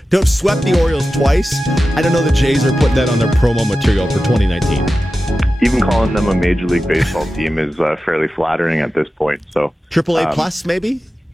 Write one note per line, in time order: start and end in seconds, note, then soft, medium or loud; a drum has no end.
0.22 0.32 C#2 medium
0.22 8.51 G#5 medium
0.22 kick loud
0.22 closed hi-hat medium
0.48 0.58 C#3 medium
0.48 0.59 E3 medium
0.48 0.59 B3 medium
0.48 0.59 C#4 medium
0.48 0.59 D#4 medium
0.48 0.59 G#4 loud
0.48 cross-stick medium
0.48 open hi-hat loud
0.62 0.70 C#3 loud
0.62 0.73 E3 medium
0.62 0.73 B3 medium
0.62 0.73 C#4 medium
0.62 0.74 D#4 medium
0.62 0.74 F#4 medium
0.62 closed hi-hat medium
0.74 0.93 C#2 loud
0.74 kick loud
0.74 snare loud
0.74 closed hi-hat medium
0.88 closed hi-hat soft
1.00 1.10 C#3 medium
1.00 cross-stick medium
1.00 open hi-hat medium
1.14 1.22 C#3 medium
1.14 1.21 E3 medium
1.14 1.21 B3 medium
1.14 1.21 C#4 medium
1.14 1.21 D#4 medium
1.14 1.21 G#4 medium
1.14 closed hi-hat medium
1.26 1.36 C#2 loud
1.26 kick loud
1.26 closed hi-hat medium
1.51 1.61 C#3 medium
1.51 open hi-hat loud
1.65 1.74 C#3 loud
1.65 2.52 E3 medium
1.65 2.52 B3 medium
1.65 2.52 C#4 medium
1.65 2.53 D#4 medium
1.65 2.53 G#4 medium
1.65 closed hi-hat medium
1.77 1.87 C#2 medium
1.77 kick loud
1.77 snare loud
1.77 closed hi-hat medium
1.92 closed hi-hat soft
2.03 2.13 C#3 medium
2.03 cross-stick medium
2.03 open hi-hat medium
2.17 2.26 C#3 medium
2.17 closed hi-hat medium
2.29 2.39 C#2 loud
2.29 kick loud
2.29 closed hi-hat medium
2.55 2.65 C#3 loud
2.55 2.66 E3 medium
2.55 2.66 B3 medium
2.55 2.66 C#4 medium
2.55 2.66 D#4 medium
2.55 2.66 G#4 loud
2.55 cross-stick medium
2.55 open hi-hat loud
2.69 2.77 C#3 loud
2.69 3.17 E3 medium
2.69 3.17 B3 medium
2.69 3.18 C#4 medium
2.69 3.18 D#4 medium
2.69 3.18 G#4 loud
2.69 closed hi-hat medium
2.81 3.00 C#2 loud
2.81 kick loud
2.81 snare loud
2.81 closed hi-hat medium
2.95 closed hi-hat soft
3.07 3.17 C#3 medium
3.07 open hi-hat loud
3.20 3.29 C#3 medium
3.20 3.32 E3 medium
3.20 3.32 B3 medium
3.20 3.32 C#4 medium
3.20 3.32 D#4 medium
3.20 3.32 G#4 loud
3.20 closed hi-hat medium
3.33 3.42 C#2 loud
3.33 kick loud
3.33 closed hi-hat medium
3.47 muted fingered electric bass stroke soft
3.47 closed hi-hat soft
3.58 3.68 C#3 medium
3.58 open hi-hat loud
3.72 3.81 C#3 loud
3.72 closed hi-hat medium
3.84 3.94 C#2 medium
3.84 kick loud
3.84 cross-stick medium
3.84 snare loud
3.84 closed hi-hat medium
3.98 4.34 E3 medium
3.98 4.35 B3 medium
3.98 4.35 C#4 medium
3.98 4.35 D#4 medium
3.98 4.35 G#4 medium
3.98 closed hi-hat soft
4.10 4.20 C#3 medium
4.10 open hi-hat loud
4.24 4.32 C#3 medium
4.24 closed hi-hat medium
4.36 4.46 F#2 loud
4.36 kick loud
4.36 closed hi-hat medium
4.61 4.72 F#1 loud
4.61 4.72 F#3 medium
4.61 4.72 A3 medium
4.61 4.73 C#4 medium
4.61 4.73 E4 medium
4.61 4.73 G#4 loud
4.61 cross-stick medium
4.61 open hi-hat loud
4.61 high conga loud
4.61 low conga loud
4.75 4.84 F#1 loud
4.75 4.87 F#3 medium
4.75 4.87 A3 medium
4.75 4.87 C#4 medium
4.75 4.87 E4 medium
4.75 4.87 F#4 medium
4.75 closed hi-hat soft
4.88 5.06 F#2 loud
4.88 kick loud
4.88 snare loud
4.88 closed hi-hat medium
5.02 closed hi-hat soft
5.13 5.23 F#1 loud
5.13 cross-stick medium
5.13 open hi-hat loud
5.27 5.36 F#1 medium
5.27 5.34 F#3 medium
5.27 5.35 A3 medium
5.27 5.35 C#4 medium
5.27 5.35 E4 medium
5.27 5.35 G#4 medium
5.27 closed hi-hat medium
5.27 high conga medium
5.39 5.49 F#2 loud
5.39 kick loud
5.39 closed hi-hat medium
5.65 5.75 F#1 loud
5.65 open hi-hat loud
5.78 5.88 F#1 loud
5.78 6.65 F#3 medium
5.78 6.66 A3 medium
5.78 6.66 C#4 medium
5.78 6.66 E4 medium
5.78 6.66 G#4 medium
5.78 closed hi-hat medium
5.91 6.01 F#2 medium
5.91 kick loud
5.91 snare loud
5.91 closed hi-hat medium
6.05 closed hi-hat soft
6.05 high conga loud
6.17 6.27 F#1 medium
6.17 cross-stick medium
6.17 open hi-hat loud
6.31 6.39 F#1 medium
6.31 closed hi-hat medium
6.43 6.53 F#2 medium
6.43 kick loud
6.43 closed hi-hat medium
6.68 6.78 F#1 loud
6.68 6.79 F#3 medium
6.68 6.79 A3 medium
6.68 6.80 C#4 medium
6.68 6.80 E4 medium
6.68 6.80 G#4 loud
6.68 cross-stick medium
6.68 open hi-hat loud
6.68 high conga medium
6.68 low conga medium
6.83 6.91 F#1 loud
6.83 7.31 F#3 loud
6.83 7.31 A3 medium
6.83 7.31 C#4 medium
6.83 7.31 E4 medium
6.83 7.32 G#4 loud
6.83 closed hi-hat soft
6.95 7.13 F#2 loud
6.95 kick loud
6.95 snare loud
6.95 closed hi-hat medium
7.09 closed hi-hat soft
7.20 7.30 F#1 loud
7.20 open hi-hat loud
7.34 7.43 F#1 loud
7.34 7.46 F#3 medium
7.34 7.46 A3 medium
7.34 7.46 C#4 medium
7.34 7.46 E4 medium
7.34 7.46 G#4 loud
7.34 closed hi-hat medium
7.34 high conga medium
7.46 7.56 F#2 loud
7.46 kick loud
7.46 closed hi-hat medium
7.61 closed hi-hat soft
7.72 7.82 F#1 medium
7.72 open hi-hat loud
7.86 7.94 F#1 loud
7.86 closed hi-hat soft
7.98 8.08 F#2 medium
7.98 kick loud
7.98 cross-stick medium
7.98 snare loud
7.98 closed hi-hat medium
8.12 8.48 F#3 medium
8.12 8.48 A3 medium
8.12 8.49 C#4 medium
8.12 8.49 E4 medium
8.12 8.49 G#4 medium
8.12 closed hi-hat soft
8.12 high conga medium
8.24 8.34 F#1 medium
8.24 open hi-hat loud
8.38 8.46 F#1 loud
8.38 closed hi-hat medium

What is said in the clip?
To have swept the Orioles twice, I don't know the Jays are putting that on their promo material for 2019 even calling them a major league baseball team is uh, fairly flattering at this point. So triple A um, plus, maybe.